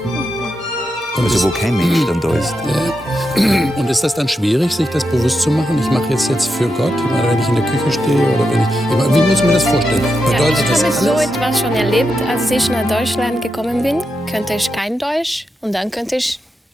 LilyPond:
<<
  \new Staff \with { instrumentName = "Violin section" } { \time 3/4 \key f \major \tempo 4 = 159 d'''4 d'''8 f'''8 e'''8 d'''8 | c'''8 e'''8 d'''8 c'''8 r4 | f''8 g''8 a''8 bes''8 a''8 g''8 | g''4 f''4 r4 |
f''8 g''8 a''8 bes''8 a''8 g''8 | f''8 a''8 g''8 f''8 e''8 f''8 | e''8 g''8 g''8 e''8 g''8 bes''8 | a''8 g''8 f''8 g''8 a''8 c'''8 |
d'''4 d'''8 f'''8 e'''8 d'''8 | c'''8 e'''8 d'''8 c'''8 r4 | f''8 g''8 a''8 bes''8 a''8 g''8 | g''4 f''4 r4 |
\key f \minor f''8 g''8 aes''8 bes''8 aes''8 g''8 | }
  \new Staff \with { instrumentName = "Violin section" } { \time 3/4 \key f \major r4 <g' d''>4 <g' d''>4 | r4 <g' e''>4 <g' e''>4 | <f' c''>4 <f' d''>4 <e' bes'>4 | r4 g'8 a'8 bes'8 c''8 |
f'8 g'8 a'8 bes'8 a'8 g'8 | f'8 a'8 g'8 f'8 e'8 f'8 | e'8 g'8 g'8 e'8 g'8 bes'8 | a'8 g'8 f'8 g'8 a'8 c''8 |
d''4 d''8 f''8 e''8 d''8 | c''8 e''8 d''8 c''8 r4 | f'8 g'8 a'8 bes'8 a'8 g'8 | g'4 f'4 r4 |
\key f \minor aes'4 c''4 bes'4 | }
  \new Staff \with { instrumentName = "Viola section" } { \time 3/4 \key f \major << { g'4 bes'2 | a'4 g'4 bes'4 | c''4 d''4 c''4 | a'2~ a'8 r8 |
a'8 c''8 a'8 c''8 a'8 c''8 | f'8 a'8 f'8 a'8 f'8 a'8 | g'8 e'8 g'8 e'8 g'8 e'8 | f'8 a'8 f'8 a'8 f'8 a'8 |
g'8 bes'8 g'8 bes'8 g'8 bes'8 | g'8 bes'8 g'8 bes'8 g'8 bes'8 | f'4 f'4 e'4 | f'4 f'4. r8 |
\key f \minor aes'8 aes'8 aes'8 aes'8 aes'8 aes'8 | } \\ { r2. | r2. | r2. | r2. |
a8 c'8 a8 c'8 a8 c'8 | a8 c'8 a8 c'8 a8 c'8 | bes8 c'8 bes8 c'8 bes8 c'8 | a8 c'8 a8 c'8 a8 c'8 |
bes8 d'8 bes8 d'8 bes8 d'8 | c'8 e'8 c'8 e'8 c'8 e'8 | c'4 d'8 c'8 bes4 | a4 a4. r8 |
c'8 c'8 c'8 c'8 c'8 c'8 | } >> }
  \new Staff \with { instrumentName = "Cello section" } { \time 3/4 \key f \major bes,4 r2 | bes,4 r2 | a,4 bes,4 c4 | f,4 r2 |
r4 c'2 | a4 d'4 c'4 | e'2 d'4 | c'4 a2 |
g4 d'4 c'4 | bes4 g4 bes4 | c'4 d'4 c'4 | a2~ a8 r8 |
\key f \minor f,4 f,4 f,4 | }
  \new Staff \with { instrumentName = "Double bass section" } { \clef bass \time 3/4 \key f \major bes,,4 r2 | bes,,4 r2 | a,,4 bes,,4 c,4 | f,,4 r2 |
f,2. | a,,2. | g,,2. | a,,2. |
bes,,2.~ | bes,,2. | a,,4 bes,,4 c,4 | f,2~ f,8 r8 |
\key f \minor f,,4 f,,4 f,,4 | }
>>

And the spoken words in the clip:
Mhm. Und also wo kein Mensch dann da ist. Ja, ja. Und ist das dann schwierig, sich das bewusst zu machen? Ich mache jetzt jetzt für Gott. Ich meine, wenn ich in der Küche stehe oder wenn ich, ich meine, wie muss ich mir das vorstellen? Bedeutet ja, ich habe so etwas schon erlebt, als ich nach Deutschland gekommen bin, könnte ich kein Deutsch und dann könnte ich